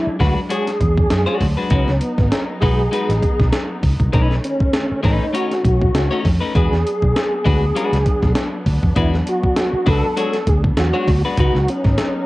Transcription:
Already playing: string section F#3 G#3 D4, tonewheel organ E4
0.07 muted fingered electric bass stroke
0.20 fingered electric bass D2, clean electric guitar G#3 D4 F#4 B4, tonewheel organ F#4, kick, snare, open hi-hat
0.50 clean electric guitar G#3 D4 F#4 C#5, tonewheel organ G#4, closed hi-hat
0.67 snare, closed hi-hat
0.81 fingered electric bass E2, kick, closed hi-hat
0.98 kick
1.10 fingered electric bass F#2, snare, closed hi-hat
1.26 clean electric guitar G#3 D4 F#4 C#5
1.41 fingered electric bass D2, kick, snare, open hi-hat
1.57 clean electric guitar G#3 D4 F#4 B4
1.70 fingered electric bass C#2, clean electric guitar G#3 D#4 F#4 B4, string section B3 D#4, tonewheel organ C#4, kick, closed hi-hat
1.88 fingered electric bass C#2, snare
2.01 tonewheel organ B3, closed hi-hat
2.18 fingered electric bass G#1, kick, snare
2.31 tonewheel organ C#4, snare, closed hi-hat
2.61 fingered electric bass B1, clean electric guitar G#3 D#4 F#4 B4, tonewheel organ G#4, kick, open hi-hat
2.92 clean electric guitar G#3 D#4 F#4 B4, closed hi-hat
3.09 fingered electric bass A1, snare, closed hi-hat
3.23 kick, closed hi-hat
3.40 fingered electric bass B1, kick, snare
3.53 snare, closed hi-hat
3.83 fingered electric bass C#2, kick, open hi-hat
4.00 fingered electric bass C2, kick, closed hi-hat
4.13 fingered electric bass B1, string section D#3 A3 C#4, clean electric guitar A3 C#4 D#4 B4, tonewheel organ D#4, kick, closed hi-hat
4.31 snare
4.44 tonewheel organ C#4, closed hi-hat
4.60 muted fingered electric bass stroke, kick
4.73 snare, closed hi-hat
4.91 muted fingered electric bass stroke
5.03 fingered electric bass A1, clean electric guitar A3 C#4 D#4 B4, tonewheel organ D#4, kick, snare, open hi-hat
5.33 clean electric guitar A3 C#4 D#4 C#5, tonewheel organ F#4, closed hi-hat
5.51 snare, closed hi-hat
5.64 fingered electric bass B1, kick, closed hi-hat
5.81 kick
5.94 fingered electric bass C#2, snare, closed hi-hat
6.11 clean electric guitar A3 C#4 D#4 C#5
6.25 fingered electric bass F2, kick, snare, open hi-hat
6.40 clean electric guitar A3 C#4 D#4 B4
6.55 fingered electric bass E2, string section F#3 B3 D4, clean electric guitar G#3 D4 F#4 B4, tonewheel organ G#4, kick, closed hi-hat
6.72 fingered electric bass E2, snare
6.87 closed hi-hat
7.02 fingered electric bass B1, kick
7.16 snare, closed hi-hat
7.45 fingered electric bass D2, clean electric guitar G#3 D4 F#4 B4, tonewheel organ G#4, kick, open hi-hat
7.76 clean electric guitar G#3 D4 F#4 B4, closed hi-hat
7.93 fingered electric bass C#2, snare, closed hi-hat
8.06 kick, closed hi-hat
8.22 fingered electric bass B1, kick, snare
8.35 snare, closed hi-hat
8.66 fingered electric bass D2, kick, open hi-hat
8.83 fingered electric bass F2, kick
8.96 fingered electric bass E2, clean electric guitar G#3 D4 F#4 B4, tonewheel organ E4, kick, closed hi-hat
9.14 snare
9.27 tonewheel organ F#4, closed hi-hat
9.43 muted fingered electric bass stroke, kick
9.56 snare, closed hi-hat
9.73 muted fingered electric bass stroke
9.86 fingered electric bass C#2, clean electric guitar G#3 D4 F#4 B4, tonewheel organ A4, kick, snare, open hi-hat
10.17 clean electric guitar G#3 D4 F#4 C#5, closed hi-hat
10.33 snare, closed hi-hat
10.47 fingered electric bass D2, tonewheel organ G#4, kick, closed hi-hat
10.64 kick
10.77 fingered electric bass E2, tonewheel organ F#4, snare, closed hi-hat
10.94 clean electric guitar G#3 D4 F#4 C#5
11.08 fingered electric bass D2, kick, snare, open hi-hat
11.25 clean electric guitar G#3 D4 F#4 B4
11.38 fingered electric bass C#2, clean electric guitar G#3 D#4 F#4 B4, string section B3 D#4, tonewheel organ F#4, kick, closed hi-hat
11.55 fingered electric bass C#2, snare
11.68 tonewheel organ C#4, closed hi-hat
11.84 fingered electric bass G#1, kick, snare
11.98 snare, closed hi-hat

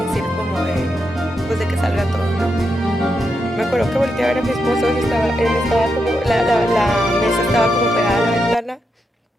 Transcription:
Already playing: tuba F1, double bass section F2, viola section D4, oboe A4, cello section A4, violin section A5 D#6, flute section A5
0.12 viola section C4, cello section C5, oboe C5, violin section F5 C6, flute section C6, concert bass drum, snare
0.34 violin section A5 D#6
0.54 french horn section A3 D#4, cello section D#5, oboe D#5, trumpet F5, violin section F5 C6 D#6, flute section D#6, snare
0.73 viola section C4, oboe D#4, cello section D#4, violin section D#5 A5 D#6, flute section D#5, concert bass drum, snare
0.95 viola section D4, violin section F5 C6, snare
1.15 french horn section A3 D#4, viola section C4, trumpet F5, violin section A5 D#6, snare
1.36 tuba F1, double bass section F2, oboe D#4, cello section D#4, flute section D#5, violin section D#5 F5 C#6, concert bass drum, snare
1.57 violin section A#5 F6, snare
1.76 french horn section A#3 C#4, oboe F4, cello section F4, flute section F5, trumpet F5, violin section F5 C#6, snare
1.95 viola section A#3, oboe G4, cello section G4, flute section G5, violin section G5 A#5 F6, concert bass drum, snare
2.19 violin section F5 C#6
2.37 french horn section A#3 C#4, cello section F4, oboe F4, flute section F5, trumpet F5, violin section F5 A#5 F6, snare
2.58 cello section G4, oboe G4, violin section F5 G5 C#6, flute section G5, concert bass drum, snare
2.78 violin section A#5 F6
2.98 french horn section A#3 C#4, violin section F5 C#6, trumpet F5
3.18 viola section C#4, cello section F4, oboe F4, violin section F5 A#5 F6, flute section F5, concert bass drum, snare
3.40 viola section A#3, violin section F5 C#6
3.59 french horn section A#3 C#4, viola section C#4, trumpet F5, violin section A#5 F6, snare
3.79 tuba D#2, double bass section D#2, viola section C4, cello section D#4, oboe D#4, flute section D#5, violin section D#5 A#5, concert bass drum, snare
4.01 viola section A#3, violin section G5 D#6, snare
4.21 french horn section A#3 D#4, viola section C4, violin section D#5 A#5, trumpet G5, snare
4.41 viola section A#3, cello section G4, oboe G4, violin section G5 D#6, flute section G5, concert bass drum, snare
4.63 viola section D4, violin section D#5 A#5, snare
4.82 french horn section A#3 D#4, viola section D#4, trumpet G5, violin section G5 D#6, snare
5.03 oboe A#4, cello section A#4, violin section D#5 A#5, flute section A#5, concert bass drum, snare
5.24 violin section G5 D#6
5.43 french horn section A#3 D#4, oboe C5, cello section C5, violin section D#5 A#5 C6, trumpet G5, flute section C6, snare
5.64 viola section G4, oboe A#4, cello section A#4, violin section G5 A#5 D#6, flute section A#5, concert bass drum, snare
5.85 violin section D#5 A#5, snare
6.05 french horn section A#3 D#4, trumpet G5, violin section G5 D#6, snare
6.25 tuba A#1, double bass section A#1, french horn section A#3 D4, viola section F4, cello section A#4, oboe A#4, trumpet F5, violin section F5 A#5, flute section A#5, concert bass drum, snare, crash
6.47 violin section D5 D6, snare
6.65 oboe C5, cello section C5, violin section F5 A#5 C6, flute section C6, snare
6.86 french horn section A#3 D4, oboe D5, cello section D5, violin section D5 D6, trumpet F5, flute section D6, concert bass drum, snare
7.08 violin section F5 A#5
7.27 oboe C5, cello section C5, violin section D5 C6 D6, flute section C6, snare
7.46 french horn section A#3 D4, oboe D5, cello section D5, violin section F5 A#5 D6, trumpet F5, flute section D6, concert bass drum, snare
7.67 violin section D5 D6
7.89 violin section F5 A#5
8.08 french horn section A#3 D4, viola section D4, cello section A#4, oboe A#4, violin section D5 A#5 D6, trumpet F5, flute section A#5, concert bass drum, snare
8.28 viola section C4, violin section A#5
8.32 violin section F5
8.49 viola section D4, snare

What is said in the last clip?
decir, como de, pues de que salga todo, ¿no? Me acuerdo que volteé a ver a mi esposo y estaba, él estaba como, la, la, la mesa estaba como pegada a la ventana